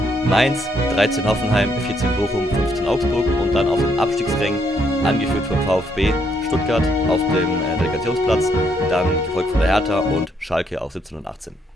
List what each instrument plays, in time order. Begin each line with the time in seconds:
Already playing: french horn section D#4, violin section D#5 F#5
0.01 cello section B2, viola section F#4
0.25 double bass section B1, cello section B2, viola section B4
0.74 double bass section B1, cello section B2, french horn section C#4, viola section B4
1.24 double bass section B1, cello section B2, french horn section B3, viola section D#4
1.51 double bass section B1, cello section B2, viola section B4
1.75 double bass section B1, cello section B2, viola section F#4
2.00 double bass section B1, cello section B2, viola section B4
2.28 french horn section F#4
2.51 double bass section C#2, cello section C#3, french horn section F4, viola section G#4, violin section F5, taiko
3.02 double bass section C#2, cello section C#3, viola section C#4
3.26 double bass section C#2, cello section C#3, viola section G#4, taiko
3.52 double bass section C#2, cello section C#3, viola section F4, violin section C#5
3.76 double bass section C#2, cello section C#3, viola section G#4
4.27 double bass section C#2, cello section C#3, french horn section D#4, viola section G#4
4.77 double bass section C#2, cello section C#3, viola section C#4, french horn section C#4
5.02 double bass section C#2, cello section C#3, viola section G#4
5.27 double bass section C#2, cello section C#3, viola section F4
5.52 double bass section C#2, cello section C#3, viola section G#4
6.02 double bass section D#2, cello section D#3, french horn section D#4, viola section A#4, violin section A#4 F#5, taiko
6.53 double bass section D#2, cello section D#3, viola section D#4
6.78 double bass section D#2, cello section D#3, viola section A#4, taiko
7.03 double bass section D#2, cello section D#3, viola section F#4
7.28 double bass section D#2, cello section D#3, viola section A#4
7.78 double bass section D#2, cello section D#3, french horn section F#4, viola section A#4
8.29 double bass section D#2, cello section D#3, viola section D#4
8.54 double bass section D#2, cello section D#3, viola section A#4
8.77 double bass section D#2, cello section D#3, viola section F#4, french horn section A#4
9.04 double bass section D#2, cello section D#3, viola section A#4
9.28 french horn section F#4
9.54 double bass section C#2, cello section C#3, french horn section D#4, viola section A#4, violin section C#5 F#5, taiko
10.05 double bass section C#2, cello section C#3, viola section C#4